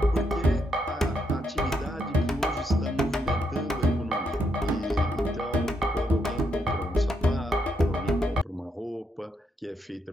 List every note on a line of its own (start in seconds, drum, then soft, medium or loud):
0.02 bombo rim soft
0.02 djembe slap medium
0.02 djembe tone medium
0.02 djembe bass medium
0.16 bombo rim soft
0.16 cowbell soft
0.16 high conga medium
0.16 djembe tone medium
0.31 bombo rim medium
0.31 djembe tone medium
0.44 bombo low medium
0.44 cowbell medium
0.44 djembe slap soft
0.44 djembe tone medium
0.44 low conga medium
0.44 djembe bass medium
0.59 high conga soft
0.73 bombo rim loud
0.73 cowbell soft
0.88 cowbell soft
0.88 djembe slap medium
0.88 djembe tone medium
1.01 bombo rim soft
1.01 bombo low medium
1.01 djembe slap loud
1.01 high conga medium
1.16 bombo rim medium
1.16 cowbell soft
1.16 djembe slap soft
1.16 high conga soft
1.30 djembe slap soft
1.30 djembe tone medium
1.30 low conga medium
1.44 bombo rim soft
1.44 cowbell soft
1.58 bombo rim medium
1.58 bombo low medium
1.58 cowbell soft
1.58 djembe slap soft
1.58 djembe slap medium
1.58 djembe bass medium
1.58 low conga soft
1.72 djembe slap loud
1.72 djembe slap medium
1.72 djembe tone medium
1.72 low conga soft
1.86 high conga medium
2.00 bombo rim medium
2.00 high conga medium
2.15 bombo low medium
2.15 cowbell medium
2.15 djembe tone medium
2.15 low conga medium
2.15 djembe bass medium
2.29 djembe slap medium
2.43 bombo rim medium
2.43 cowbell soft
2.43 djembe slap loud
2.43 high conga soft
2.57 cowbell medium
2.57 djembe slap medium
2.57 djembe tone medium
2.70 bombo low medium
2.70 high conga medium
2.70 djembe bass medium
2.86 cowbell soft
2.86 djembe slap soft
2.99 djembe slap medium
2.99 high conga soft
2.99 djembe tone medium
2.99 low conga medium
3.13 cowbell soft
3.13 djembe slap medium
3.13 high conga soft
3.27 bombo rim medium
3.27 bombo low medium
3.27 cowbell soft
3.27 djembe slap soft
3.27 djembe bass medium
3.42 bombo rim soft
3.42 djembe slap medium
3.42 djembe tone medium
3.56 bombo rim soft
3.56 cowbell soft
3.56 high conga medium
3.70 bombo rim medium
3.70 djembe slap medium
3.83 bombo low loud
3.83 cowbell medium
3.83 djembe tone medium
3.83 low conga medium
3.83 djembe bass medium
4.11 bombo rim loud
4.11 cowbell soft
4.11 high conga soft
4.26 cowbell soft
4.26 djembe slap medium
4.26 djembe tone medium
4.33 djembe tone medium
4.40 bombo low medium
4.40 high conga medium
4.40 djembe bass medium
4.54 bombo rim medium
4.54 cowbell soft
4.62 djembe tone medium
4.68 high conga soft
4.68 djembe tone medium
4.68 low conga medium
4.83 cowbell soft
4.83 high conga soft
4.90 djembe tone medium
4.97 bombo rim medium
4.97 bombo low medium
4.97 cowbell soft
4.97 djembe slap soft
4.97 djembe bass medium
5.11 bombo rim soft
5.11 djembe slap medium
5.11 djembe tone medium
5.19 djembe tone medium
5.25 bombo rim soft
5.25 cowbell soft
5.25 high conga medium
5.40 bombo rim medium
5.54 bombo low medium
5.54 cowbell medium
5.54 djembe tone medium
5.54 low conga medium
5.54 djembe bass medium
5.68 djembe slap medium
5.82 bombo rim medium
5.82 high conga soft
5.82 djembe tone medium
5.97 cowbell soft
5.97 djembe slap medium
5.97 djembe tone medium
6.10 bombo low medium
6.10 high conga medium
6.10 djembe bass medium
6.25 bombo rim medium
6.25 cowbell soft
6.25 djembe slap medium
6.38 high conga soft
6.38 djembe tone medium
6.38 low conga medium
6.53 cowbell medium
6.53 djembe tone medium
6.67 bombo rim medium
6.67 bombo low medium
6.67 cowbell soft
6.67 djembe slap soft
6.67 djembe bass medium
6.81 bombo rim soft
6.81 djembe slap medium
6.81 djembe tone medium
6.95 cowbell medium
6.95 high conga medium
6.95 djembe bass medium
7.10 djembe slap medium
7.23 bombo low medium
7.23 cowbell medium
7.23 high conga soft
7.23 djembe tone medium
7.23 djembe tone loud
7.23 low conga medium
7.23 djembe bass medium
7.38 djembe slap soft
7.52 bombo rim medium
7.52 cowbell soft
7.52 djembe slap soft
7.52 high conga soft
7.52 djembe tone loud
7.66 cowbell medium
7.66 djembe slap medium
7.66 djembe tone medium
7.79 bombo rim soft
7.79 bombo low medium
7.79 high conga medium
7.79 djembe tone loud
7.79 djembe bass medium
7.94 bombo rim medium
7.94 cowbell medium
8.08 djembe tone medium
8.08 djembe tone loud
8.08 low conga medium
8.22 cowbell soft
8.22 djembe tone medium
8.22 high conga soft
8.36 bombo rim medium
8.36 bombo low medium
8.36 cowbell soft
8.36 djembe slap soft
8.36 high conga soft
8.36 djembe bass medium